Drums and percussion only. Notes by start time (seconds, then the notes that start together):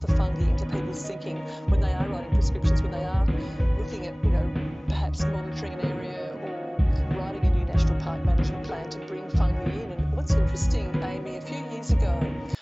0.08 kick, closed hi-hat
0.40 kick, closed hi-hat
0.73 snare, closed hi-hat
1.05 closed hi-hat
1.36 closed hi-hat
1.68 kick, closed hi-hat
2.00 snare, closed hi-hat
2.32 kick, closed hi-hat
2.64 kick, closed hi-hat
2.96 closed hi-hat
3.14 kick
3.28 snare, closed hi-hat
3.60 kick, closed hi-hat
3.91 closed hi-hat
4.23 kick, closed hi-hat
4.55 snare, closed hi-hat
4.88 closed hi-hat
5.20 closed hi-hat
5.52 closed hi-hat
5.83 snare, closed hi-hat
6.16 closed hi-hat
6.47 closed hi-hat
6.79 kick, closed hi-hat
7.11 snare, closed hi-hat
7.43 kick, closed hi-hat
7.74 kick, closed hi-hat
8.07 closed hi-hat
8.25 kick
8.39 snare, closed hi-hat
8.71 closed hi-hat
9.02 closed hi-hat
9.34 kick, closed hi-hat
9.66 snare, closed hi-hat
9.99 closed hi-hat
10.30 kick, closed hi-hat
10.62 kick, closed hi-hat
10.94 snare, closed hi-hat
11.26 closed hi-hat
11.57 closed hi-hat
11.89 kick, closed hi-hat
12.21 snare, closed hi-hat